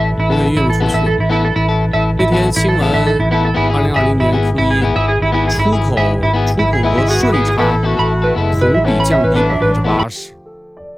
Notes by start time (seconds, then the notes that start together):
Already playing: A1 E4 A4 B4
0.18 A1 E4
0.30 B3 E4 A4
0.55 A1 E4
0.70 A4
0.80 B3 E4 A4
0.94 A1 E4 A4 E5
1.06 A4
1.19 A1 E4
1.30 B3 E4 A4
1.45 A4
1.56 A1 E4
1.69 E4 A4
1.93 A1 E4 A4 E5
2.19 A1 E4
2.32 B3 E4 A4
2.56 A1 E4
2.68 A4
2.80 B3 E4 A4
2.93 A1 E4 A4 E5
3.07 A4
3.19 A1 E4
3.31 B3 E4 A4
3.45 A4
3.54 G#1 B3 E4 G#4
3.70 E4 G#4
3.94 G#1 E4 G#4 E5
4.20 G#1 E4
4.33 B3 E4 G#4
4.58 G#1 E4
4.71 G#4
4.82 B3 E4 G#4
4.96 G#1 E4 G#4 E5
5.08 G#4
5.21 G#1 E4
5.32 B3 E4 G#4
5.48 G#4
5.58 G#1 E4
5.73 E4 G#4
5.97 G#1 E4 G#4 E5
6.22 G#1 E4
6.34 B3 E4 G#4
6.59 G#1 E4
6.73 G#4
6.83 G#3 B3 E4 G#4
6.98 G#1 E4 G#4 E5
7.08 B3 F#4 G#4
7.23 G#1 E4
7.32 B3 E4 G#4
7.48 G#4
7.58 A1 B3 E4 A4 B4
7.83 A3 B3 E4 F#4 A4
7.97 A1 E4 A4 B5
8.22 E4 A4 B4
8.35 F#1 G#3 B3 E4 A4
8.61 B4
8.74 A1 E5
8.85 E3 B3 C#4 E4 A4
9.00 B5
9.11 E5
9.24 A1 B4
9.34 F#3 B3 D4 E4 A4 B4
9.50 E5
9.60 A1 B4
9.84 G#3 B3 E4 A4
9.98 A1 G#3 E4 A4 B5